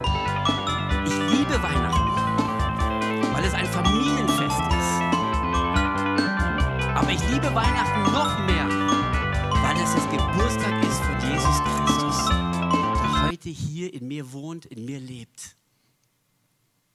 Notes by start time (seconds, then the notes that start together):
0.04 G1 G3 G4 B5, kick, crash
0.15 A4
0.26 G1 F4 B4, closed hi-hat
0.36 D5
0.45 D4 E5 D6, snare, closed hi-hat
0.58 G2 F5
0.67 F1 F4 D5 E6, closed hi-hat
0.78 G1 E5
0.89 G2 B4 D5, kick, closed hi-hat
0.99 B4
1.10 G4 B4, closed hi-hat
1.21 D5
1.28 F4 G4 D6
1.33 snare, closed hi-hat
1.42 B1 G4
1.52 A4 B4, kick, closed hi-hat
1.63 E2 B4
1.73 G3 D5, kick, closed hi-hat
1.85 B4
1.93 A1 A2 C5 C6, kick, closed hi-hat
2.07 D5
2.16 A1 C4 C5, closed hi-hat
2.27 B4
2.37 A3 A4, snare, closed hi-hat
2.48 A2 G4
2.59 G1 C4 D5, kick, closed hi-hat
2.68 A1 C5
2.79 A2 G4 D5, kick, closed hi-hat
2.90 C5
3.01 B4 C5, snare, closed hi-hat
3.11 A4
3.21 C4 G4, snare, closed hi-hat
3.32 C2 C5
3.43 B4 C5, kick, closed hi-hat
3.52 A1 A4
3.64 A2 B4, closed hi-hat
3.74 G4
3.84 D2 D3 G4 D6, kick, closed hi-hat
3.95 A4
4.05 D2 C4 B4, closed hi-hat
4.17 D5
4.28 A3 E5 D6, snare, closed hi-hat
4.38 D3 F5
4.47 C2 D5 A5, closed hi-hat
4.51 C4
4.58 E2 E5
4.70 F2 F3 A3 E4 F4 A4 D5 B5, kick, closed hi-hat
4.80 C5
4.91 E4 A4, closed hi-hat
5.01 E5
5.12 D3 A4 C6, snare, closed hi-hat
5.21 A2 G4
5.33 E3 A4, kick, closed hi-hat
5.43 F2 B4
5.53 F3 C5 D6, kick, closed hi-hat
5.64 A4
5.74 G2 G3 D4 F4 B4 F6, kick, closed hi-hat
5.85 D5
5.95 G2 F4 C5, closed hi-hat
6.06 B4
6.16 D4 A4 G6, snare, closed hi-hat
6.27 G3 G4
6.37 F2 F4 D5, kick, closed hi-hat
6.48 D2 C5
6.58 C2 C3 D5, kick, closed hi-hat
6.69 C5
6.79 E4 B4, closed hi-hat
6.89 A4
7.00 D3 G4, snare, closed hi-hat
7.11 E2 C5
7.21 E3 B4, kick, closed hi-hat
7.32 C2 A4
7.43 F3 B4, closed hi-hat
7.53 G4
7.64 G1 G3 D4 F4 G4 B4 B5, kick, closed hi-hat
7.74 A4
7.84 G1 F4 B4, closed hi-hat
7.95 D5
8.05 D4 E5 D6, snare, closed hi-hat
8.16 G2 F5
8.25 F1 D5 E6, closed hi-hat
8.29 F4
8.38 G1 E5
8.48 G2 B4 D5, kick, closed hi-hat
8.59 B4
8.70 G4 B4, closed hi-hat
8.81 D5
8.88 G4 D6, snare, closed hi-hat
8.93 F4
9.02 B1 G4
9.13 A4 B4, kick, snare, closed hi-hat
9.22 G1 B4
9.33 G3 D5, kick, closed hi-hat
9.44 B4
9.52 A1 A2 A3 C4 C5 C6, kick, closed hi-hat
9.56 G4 C5
9.65 D5
9.75 A1 C4 C5, closed hi-hat
9.86 B4
9.96 A3 A4, snare, closed hi-hat
10.07 A2 G4
10.18 G1 C4 D5, kick, closed hi-hat
10.27 A1 C5
10.39 A2 G4 D5, kick, closed hi-hat
10.50 C5
10.60 B4 C5, closed hi-hat
10.71 A4
10.81 C4 G4, snare, closed hi-hat
10.91 C2 C5
11.02 B4 C5, kick, closed hi-hat
11.13 C2 A4
11.23 A2 B4, closed hi-hat
11.34 G4 D6
11.44 D2 D3 G4 C6, kick, closed hi-hat
11.55 A4
11.66 D2 C4 B4, snare, closed hi-hat
11.77 D5
11.87 A3 E5 D6, snare, closed hi-hat
11.98 D3 F5
12.08 C2 C4 D5, closed hi-hat
12.19 D2 E5
12.27 F3 D5 E6
12.31 F2, kick, closed hi-hat
12.41 C5
12.52 E4 A4, closed hi-hat
12.62 E5
12.71 A3 A4 C6, snare, closed hi-hat
12.83 A2 G4
12.93 E4 A4, kick, snare, closed hi-hat
13.04 D2 B4
13.13 F4 C5 E6, kick, closed hi-hat
13.26 A4